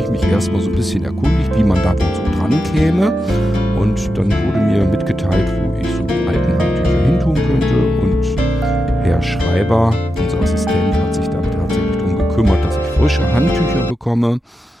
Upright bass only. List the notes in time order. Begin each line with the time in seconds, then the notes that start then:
Already playing: C2
0.22 F2
0.73 F2
1.24 C2
2.01 F2
2.26 E2
2.77 E2
3.28 A1
4.05 A1
4.30 D2
4.81 D2
5.32 A1
6.08 D2
6.33 C2
6.85 C2
7.35 B1
8.11 B1
8.37 A#1
8.88 A#1
9.39 F2
10.16 A#1
10.42 D#2
10.92 D#2
11.43 A#1
12.20 D#2
12.45 D2
12.96 D2
13.47 A1